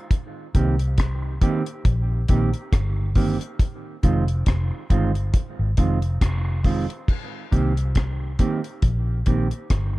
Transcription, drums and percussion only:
0.11 kick, closed hi-hat
0.55 kick, closed hi-hat
0.79 closed hi-hat
0.98 kick, cross-stick, closed hi-hat
1.42 kick, closed hi-hat
1.66 closed hi-hat
1.85 kick, closed hi-hat
2.28 kick, closed hi-hat
2.54 closed hi-hat
2.73 kick, cross-stick, closed hi-hat
3.15 kick, open hi-hat
3.41 closed hi-hat
3.59 kick, closed hi-hat
4.03 kick, closed hi-hat
4.28 closed hi-hat
4.46 kick, cross-stick, closed hi-hat
4.90 kick, closed hi-hat
5.15 closed hi-hat
5.34 kick, closed hi-hat
5.77 kick, closed hi-hat
6.02 closed hi-hat
6.21 kick, cross-stick, closed hi-hat
6.64 kick, open hi-hat
6.90 closed hi-hat
7.08 kick, crash
7.52 kick, closed hi-hat
7.77 closed hi-hat
7.95 kick, cross-stick, closed hi-hat
8.39 kick, closed hi-hat
8.64 closed hi-hat
8.82 kick, closed hi-hat
9.26 kick, closed hi-hat
9.51 closed hi-hat
9.70 kick, cross-stick, closed hi-hat

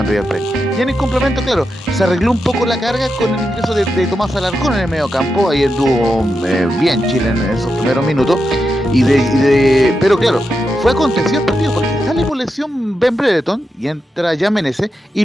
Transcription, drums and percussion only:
0.05 short guiro
0.21 high conga, long guiro
0.54 high conga, short guiro
0.72 short guiro
0.88 high conga, long guiro
1.21 high conga, short guiro
1.38 short guiro
1.55 high conga, long guiro
1.88 high conga, short guiro
2.04 short guiro
2.21 high conga, long guiro
2.54 high conga, short guiro
2.71 short guiro
2.87 high conga, long guiro
3.20 high conga, short guiro
3.37 short guiro
3.54 high conga, long guiro
3.87 high conga, short guiro
4.04 short guiro
4.21 high conga, long guiro
4.54 high conga, short guiro
4.71 short guiro
4.87 high conga, long guiro
5.20 high conga, short guiro
5.38 short guiro
5.54 high conga, long guiro
5.87 high conga, short guiro
6.03 short guiro
6.20 high conga, long guiro
6.53 high conga, short guiro
6.70 short guiro
6.86 high conga, long guiro
6.98 high conga
7.08 high conga
7.19 low conga, short guiro
7.30 low conga
7.35 short guiro
7.41 low conga
7.52 high conga, long guiro
7.85 high conga, short guiro
8.02 short guiro
8.18 high conga, low conga, long guiro
8.52 high conga, short guiro
8.68 short guiro
8.85 high conga, low conga, long guiro
9.18 high conga, short guiro
9.35 short guiro
9.51 high conga, low conga, long guiro
9.84 high conga, low conga, short guiro
10.01 short guiro
10.18 high conga, long guiro
10.51 high conga, short guiro
10.67 short guiro
10.84 high conga, low conga, long guiro
11.17 high conga, short guiro
11.34 short guiro
11.50 high conga, long guiro
11.83 high conga, short guiro
12.00 short guiro
12.16 high conga, low conga, long guiro

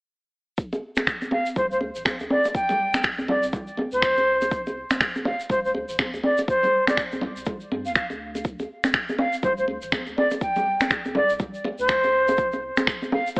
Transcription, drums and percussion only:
0.58 kick, shaker
0.73 muted conga, shaker
0.97 finger snap, high conga, shaker
1.07 finger snap, kick, muted conga, shaker
1.22 high conga, shaker
1.31 muted conga, high conga
1.46 shaker
1.56 kick, muted conga, low conga, shaker
1.71 shaker
1.81 muted conga
1.95 shaker
2.05 finger snap, kick, high conga, shaker
2.19 muted conga, shaker
2.30 high conga
2.45 muted conga, shaker
2.55 kick, shaker
2.69 muted conga, low conga, shaker
2.94 finger snap, high conga, shaker
3.03 finger snap, kick, muted conga, shaker
3.18 high conga, shaker
3.28 muted conga, high conga, low conga
3.43 shaker
3.53 kick, muted conga, low conga, shaker
3.67 shaker
3.77 muted conga, high conga
3.92 shaker
4.02 finger snap, kick, shaker
4.17 muted conga, shaker
4.41 muted conga, shaker
4.51 kick, shaker
4.67 muted conga, shaker
4.91 finger snap, high conga, shaker
5.00 finger snap, kick, muted conga, shaker
5.15 high conga, shaker
5.25 muted conga, high conga
5.40 shaker
5.50 kick, muted conga, low conga, shaker
5.65 shaker
5.75 muted conga
5.89 shaker
5.99 finger snap, kick, high conga, shaker
6.14 muted conga, shaker
6.23 high conga
6.38 muted conga, shaker
6.48 kick, shaker
6.63 muted conga, low conga, shaker
6.87 finger snap, high conga, shaker
6.97 finger snap, kick, muted conga, shaker
7.12 high conga, shaker
7.21 muted conga, high conga, low conga
7.37 shaker
7.46 kick, muted conga, low conga, shaker
7.60 shaker
7.72 muted conga, high conga
7.86 shaker
7.95 finger snap, kick, shaker
8.10 muted conga, shaker
8.35 muted conga, shaker
8.45 kick, shaker
8.59 muted conga, shaker
8.84 finger snap, high conga, shaker
8.93 finger snap, kick, muted conga, shaker
9.09 high conga, shaker
9.18 muted conga, high conga
9.33 shaker
9.43 kick, muted conga, low conga, shaker
9.58 shaker
9.68 muted conga
9.82 shaker
9.92 finger snap, kick, high conga, shaker
10.06 muted conga, shaker
10.18 high conga
10.31 muted conga, shaker
10.41 kick, shaker
10.56 muted conga, low conga, shaker
10.80 finger snap, high conga, shaker
10.90 finger snap, kick, muted conga, shaker
11.05 high conga, shaker
11.15 muted conga, high conga, low conga
11.30 shaker
11.40 kick, muted conga, low conga, shaker
11.54 shaker
11.64 muted conga, high conga
11.78 shaker
11.88 finger snap, kick, shaker
12.03 muted conga, shaker
12.28 muted conga, shaker
12.37 kick, shaker
12.52 muted conga, shaker
12.77 finger snap, high conga, shaker
12.87 finger snap, kick, muted conga, shaker
13.02 high conga, shaker
13.12 muted conga, high conga
13.27 shaker
13.36 kick, muted conga, shaker

